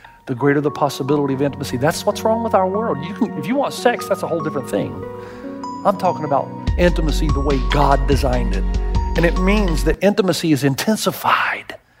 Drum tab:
HH |----------------|----------------|----------------|----------------|
SD |----------------|----------------|----------------|----------------|
BD |----------------|----------------|----------------|----------------|

HH |x-x-x-x-x-x-x-x-|x-x-x-x-x-x-x-x-|
SD |--------o--r----|--------o----r--|
BD |o-----o-------o-|------o---------|